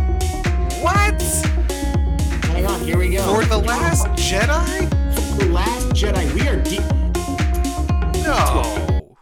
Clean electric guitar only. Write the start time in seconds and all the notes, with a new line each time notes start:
Already playing: F#4
0.46 F4
0.95 D#4
1.69 C#4
2.44 A#3
3.18 A#3
3.93 F4
4.42 D#4
4.92 C#4
5.66 B3
6.41 D#4
7.15 F4
7.89 F4
8.39 D#4
8.88 C#4